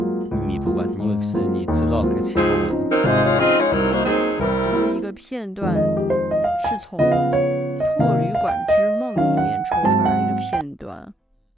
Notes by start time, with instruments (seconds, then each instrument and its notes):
Already playing: grand piano F#3 G#3 A#3
0.00 grand piano F4
0.31 grand piano C#2
0.65 grand piano F#3 G#3 A#3 F4
1.00 grand piano G#2
1.34 grand piano F#3 G#3 A#3 C4 F4
1.68 grand piano D#2 D#3
2.03 grand piano F#3 G#3 A#3 C4 F4
2.35 grand piano C#2 F3, saxophone section F3 C4 D#4 G#4
2.70 grand piano F3 C4 C#4 D#4
2.91 saxophone section F#3 C4 D#4 A#4
3.04 grand piano G#1 C3, saxophone section G#3 D#4 F4 C5
3.25 saxophone section G#3 D#4 F4 C#5
3.38 grand piano F3 C4 C#4 D#4, saxophone section C4 F4 G#4 D#5
3.59 saxophone section G#3 D#4 F4 C#5
3.72 grand piano C2, saxophone section F#3 C4 D#4 A#4
3.93 saxophone section A#3 D#4 F#4 C5
4.05 saxophone section F#3 C4 D#4 G#4, grand piano A#3 C4 D#4
4.39 grand piano C2, saxophone section G3 C4 E4 A#4
4.72 grand piano A#3 C4 E4
5.61 grand piano F2 D#3 G#3
5.76 grand piano D#5
5.97 grand piano G4
6.10 grand piano C5
6.31 grand piano D#5
6.44 grand piano F5
6.64 grand piano G#5
6.98 grand piano C#3 F3 B3 D#5
7.12 grand piano F5
7.33 grand piano C#5
7.80 grand piano D#5
7.99 grand piano C3 D#3 A#3 F5
8.35 grand piano F5
8.48 grand piano G5
8.68 grand piano D#5
9.16 grand piano D#3 F#3 C#4 F5
9.37 grand piano F#5
9.72 grand piano G#5
9.83 grand piano G#2 F#3 C4 A5
10.05 grand piano F#5
10.53 grand piano G5